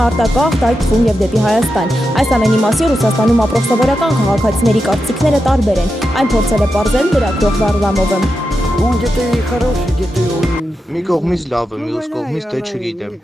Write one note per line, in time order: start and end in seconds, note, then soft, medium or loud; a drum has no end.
0.00 0.20 D2 loud
0.00 1.04 D3 medium
0.00 1.04 A3 medium
0.00 9.84 C4 medium
0.00 1.04 F4 medium
0.00 0.76 C6 loud
0.00 0.76 C7 medium
0.11 closed hi-hat soft
0.11 mid tom medium
0.11 shaker soft
0.25 0.36 D1 medium
0.25 open hi-hat medium
0.25 shaker medium
0.38 closed hi-hat medium
0.38 shaker soft
0.52 0.75 D2 medium
0.52 kick loud
0.52 snare loud
0.52 clap loud
0.52 closed hi-hat medium
0.52 shaker medium
0.66 closed hi-hat soft
0.66 shaker soft
0.80 1.03 D1 loud
0.80 open hi-hat medium
0.80 mid tom medium
0.80 shaker medium
0.94 closed hi-hat medium
0.94 shaker soft
1.08 1.30 C2 loud
1.08 5.44 E3 medium
1.08 5.44 A#3 medium
1.08 5.44 G4 medium
1.08 kick loud
1.08 closed hi-hat medium
1.08 shaker medium
1.21 closed hi-hat soft
1.21 shaker soft
1.35 1.47 C3 medium
1.35 open hi-hat medium
1.35 shaker medium
1.48 closed hi-hat medium
1.48 shaker medium
1.63 1.74 C2 loud
1.63 2.14 A#5 loud
1.63 2.14 A#6 medium
1.63 kick loud
1.63 snare loud
1.63 clap medium
1.63 closed hi-hat medium
1.63 shaker medium
1.76 closed hi-hat soft
1.90 2.13 C3 loud
1.90 open hi-hat medium
1.90 shaker medium
2.04 closed hi-hat medium
2.04 shaker soft
2.17 2.41 C2 loud
2.17 2.46 C6 loud
2.17 2.46 C7 loud
2.17 kick loud
2.17 closed hi-hat medium
2.17 shaker medium
2.31 closed hi-hat soft
2.31 shaker soft
2.45 2.57 C3 medium
2.45 2.58 F6 loud
2.45 open hi-hat medium
2.45 shaker medium
2.58 closed hi-hat medium
2.58 shaker medium
2.72 2.96 C2 medium
2.72 2.98 E6 loud
2.72 kick loud
2.72 snare loud
2.72 clap medium
2.72 closed hi-hat medium
2.72 shaker medium
2.87 closed hi-hat soft
2.87 shaker soft
3.00 3.23 C3 loud
3.00 3.57 D6 loud
3.00 open hi-hat medium
3.00 shaker medium
3.14 closed hi-hat medium
3.14 shaker soft
3.28 3.51 C2 loud
3.28 kick loud
3.28 closed hi-hat medium
3.28 shaker medium
3.41 closed hi-hat soft
3.41 shaker soft
3.55 3.67 C3 medium
3.55 5.17 C6 loud
3.55 5.17 C7 medium
3.55 open hi-hat medium
3.55 shaker medium
3.69 closed hi-hat medium
3.69 shaker medium
3.82 3.94 C2 loud
3.82 kick loud
3.82 snare loud
3.82 clap loud
3.82 closed hi-hat medium
3.82 shaker medium
3.97 closed hi-hat soft
4.10 4.33 C3 loud
4.10 open hi-hat medium
4.10 shaker medium
4.24 closed hi-hat medium
4.24 mid tom medium
4.24 shaker soft
4.38 4.61 C2 loud
4.38 kick loud
4.38 closed hi-hat medium
4.38 shaker medium
4.52 closed hi-hat soft
4.52 mid tom medium
4.52 shaker soft
4.65 4.77 C3 medium
4.65 open hi-hat medium
4.65 shaker medium
4.79 closed hi-hat medium
4.79 shaker medium
4.93 5.04 C2 medium
4.93 kick loud
4.93 snare loud
4.93 clap medium
4.93 closed hi-hat medium
4.93 shaker soft
5.07 closed hi-hat soft
5.07 shaker soft
5.20 5.32 C3 loud
5.20 open hi-hat medium
5.20 mid tom loud
5.20 shaker medium
5.34 closed hi-hat medium
5.34 shaker soft
5.47 5.71 D2 loud
5.47 10.60 D3 medium
5.47 9.84 A3 medium
5.47 5.56 C4 medium
5.47 10.60 F4 medium
5.47 kick loud
5.47 closed hi-hat medium
5.47 shaker medium
5.62 closed hi-hat soft
5.62 shaker soft
5.75 5.87 D1 medium
5.75 5.84 D4 medium
5.75 open hi-hat medium
5.75 shaker medium
5.89 6.01 F4 medium
5.89 closed hi-hat medium
5.89 shaker soft
6.02 6.14 D2 loud
6.02 6.11 C4 medium
6.02 6.54 C6 loud
6.02 6.54 C7 medium
6.02 kick loud
6.02 snare loud
6.02 clap loud
6.02 closed hi-hat medium
6.02 shaker medium
6.17 closed hi-hat soft
6.30 6.53 D1 loud
6.30 6.39 D4 medium
6.30 open hi-hat medium
6.30 shaker medium
6.44 6.56 F4 medium
6.44 closed hi-hat medium
6.44 shaker soft
6.57 6.81 D2 loud
6.57 6.66 C4 medium
6.57 6.87 D6 loud
6.57 kick loud
6.57 closed hi-hat medium
6.57 shaker medium
6.72 closed hi-hat soft
6.72 shaker soft
6.86 6.97 D1 medium
6.86 6.94 D4 medium
6.86 7.14 F6 loud
6.86 open hi-hat medium
6.86 shaker medium
6.98 7.12 F4 medium
6.98 closed hi-hat medium
6.98 shaker soft
7.12 7.36 D2 loud
7.12 7.21 C4 medium
7.12 7.42 E6 loud
7.12 kick loud
7.12 snare loud
7.12 clap medium
7.12 closed hi-hat medium
7.12 shaker medium
7.27 closed hi-hat soft
7.27 shaker soft
7.40 7.63 D1 loud
7.40 7.49 D4 medium
7.40 7.98 D6 loud
7.40 open hi-hat medium
7.40 shaker medium
7.54 7.67 F4 medium
7.54 closed hi-hat medium
7.54 shaker soft
7.68 7.91 D2 loud
7.68 7.76 C4 medium
7.68 kick loud
7.68 closed hi-hat medium
7.68 shaker medium
7.82 closed hi-hat soft
7.82 shaker soft
7.96 8.07 D1 medium
7.96 8.04 D4 medium
7.96 9.57 C6 loud
7.96 9.57 C7 medium
7.96 open hi-hat medium
7.96 shaker medium
8.09 8.22 F4 medium
8.09 closed hi-hat medium
8.09 shaker medium
8.23 8.35 D2 loud
8.23 8.31 C4 medium
8.23 kick loud
8.23 snare loud
8.23 clap medium
8.23 closed hi-hat medium
8.23 shaker medium
8.36 closed hi-hat soft
8.50 8.74 D1 loud
8.50 8.59 D4 medium
8.50 open hi-hat medium
8.50 shaker medium
8.64 8.77 F4 medium
8.64 closed hi-hat medium
8.64 mid tom medium
8.64 shaker soft
8.78 9.01 D2 loud
8.78 8.86 C4 medium
8.78 kick loud
8.78 closed hi-hat medium
8.78 shaker medium
8.92 closed hi-hat soft
8.92 mid tom medium
8.92 shaker soft
9.06 9.17 D1 medium
9.06 9.14 D4 medium
9.06 open hi-hat medium
9.06 shaker medium
9.19 9.32 F4 medium
9.19 closed hi-hat medium
9.19 shaker medium
9.33 9.56 D2 medium
9.33 9.41 C4 medium
9.33 kick loud
9.33 snare loud
9.33 clap medium
9.33 closed hi-hat medium
9.33 shaker medium
9.47 closed hi-hat soft
9.47 shaker soft
9.61 9.84 D1 loud
9.61 9.69 D4 medium
9.61 open hi-hat medium
9.61 mid tom medium
9.61 shaker medium
9.75 9.87 F4 medium
9.75 closed hi-hat medium
9.75 shaker medium
9.88 10.11 A#1 loud
9.88 10.60 G3 medium
9.88 10.60 A#3 medium
9.88 9.96 D4 medium
9.88 kick loud
9.88 closed hi-hat medium
9.88 shaker medium
10.02 closed hi-hat soft
10.02 shaker soft
10.15 10.27 A#2 medium
10.15 10.24 F4 medium
10.15 open hi-hat medium
10.15 shaker medium
10.30 10.42 G4 medium
10.30 closed hi-hat medium
10.30 shaker medium
10.43 10.55 A#1 loud
10.43 10.52 D4 medium
10.43 10.60 C6 loud
10.43 10.60 C7 loud
10.43 kick loud
10.43 snare loud
10.43 clap loud
10.43 closed hi-hat medium
10.43 shaker medium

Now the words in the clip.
արտակաղթ, այդ թվում եւ դեպի Հայաստան։ Այս ամենի մասին Ռուսաստանում ապրող սովորական քաղաքացիների կարծիքները տարբեր են։ Այն փորձել է ողրել լրագրող Վարլամովը։ Он где-то и хороший, где-то и он Մի կողմից լավ է, մյուս կողմից դե չգիտեմ։